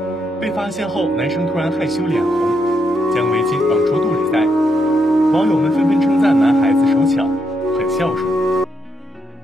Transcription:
Already playing: harmonium F#2, bass flute F#3, singing bowl F4
0.65 harmonium F#2
0.96 singing bowl D#4
2.10 bass flute F4
2.96 bass flute F#4
3.60 bass flute G#4
3.94 bass flute F#4
4.32 bass flute D#4
5.74 bass flute C#4
7.62 bass flute F#4

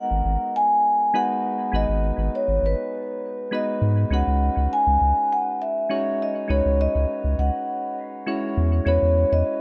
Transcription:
Already playing: synth keys G#3 B3 D#4 F#4 A#4, vibraphone F#5
0.11 sub bass G#1
0.25 sub bass G#1
0.56 vibraphone G#5
1.14 synth keys G#3 B3 D#4 F#4 B4, vibraphone F#5
1.72 sub bass G#1, synth keys G#3 B3 D#4 F#4 B4, vibraphone D#5
1.89 sub bass G#1
2.18 sub bass G#1
2.35 vibraphone C#5
2.48 sub bass G#1
2.63 sub bass G#1, vibraphone B4
3.51 synth keys G#3 B3 D#4 F#4 B4, vibraphone D#5
3.82 sub bass G#2
4.10 sub bass C#2, synth keys G#3 C#4 D#4 F#4 B4, vibraphone F#5
4.27 sub bass C#2
4.57 sub bass C#2
4.73 vibraphone G#5
4.87 sub bass C#2
5.01 sub bass C#2
5.33 vibraphone F#5
5.62 vibraphone E5
5.89 synth keys G#3 C#4 D#4 F#4 C#5
6.22 vibraphone D#5
6.48 sub bass C#2, synth keys G#3 C#4 D#4 F#4 B4, vibraphone C#5
6.66 sub bass C#2
6.81 vibraphone D#5
6.95 sub bass C#2
7.24 sub bass C#2
7.39 sub bass C#2, vibraphone F#5
8.26 synth keys G#3 C#4 E4 F#4 C#5
8.57 sub bass E2
8.85 sub bass E2, synth keys G#3 C#4 E4 F#4 B4, vibraphone C#5
9.02 sub bass E2
9.32 sub bass E2, vibraphone D#5

